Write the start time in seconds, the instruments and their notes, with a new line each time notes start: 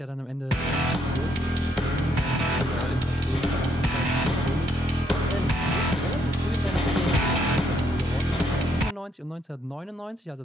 0.51 picked electric bass E1, distorted electric guitar E2 B2 E3, kick, ride
0.72 picked electric bass E1, distorted electric guitar E2 B2 E3, ride
0.94 picked electric bass E1, snare, ride
1.15 picked electric bass E1, ride
1.35 picked electric bass E1, ride
1.56 ride
1.76 picked electric bass E1, snare, ride
1.97 picked electric bass E1, ride
2.18 distorted electric guitar E2 B2 E3, kick, ride
2.39 picked electric bass E1, distorted electric guitar E2 B2 E3, ride
2.60 picked electric bass E1, snare, ride
2.71 snare
2.81 picked electric bass E1, ride
3.01 picked electric bass E1, ride
3.22 ride
3.33 snare
3.43 picked electric bass E1, snare, ride
3.63 picked electric bass E1, ride
3.84 picked electric bass E1, distorted electric guitar E2 B2 E3, kick, ride
4.05 picked electric bass E1, distorted electric guitar E2 B2 E3, ride
4.26 picked electric bass E1, snare, ride
4.37 snare
4.46 picked electric bass E1, ride
4.68 picked electric bass E1, ride
4.89 ride
5.09 picked electric bass E1, snare, ride
5.30 picked electric bass E1, ride
5.50 distorted electric guitar E2 B2 E3, kick, ride
5.70 picked electric bass E1, distorted electric guitar E2 B2 E3, ride
5.92 picked electric bass E1, snare, ride
6.03 snare
6.12 picked electric bass E1, ride
6.33 picked electric bass E1, ride
6.54 ride
6.65 snare
6.74 picked electric bass E1, snare
6.86 snare
6.94 picked electric bass E1, snare
7.06 snare
7.14 picked electric bass E1, distorted electric guitar E2 B2 E3, kick, ride
7.35 picked electric bass E1, distorted electric guitar E2 B2 E3, ride
7.56 picked electric bass E1, snare, ride
7.77 picked electric bass E1, ride
7.98 picked electric bass E1, ride
8.20 ride
8.31 snare
8.39 picked electric bass E1, snare, ride
8.60 picked electric bass E1, ride
8.81 picked electric bass E1, distorted electric guitar E2 B2 E3, kick, ride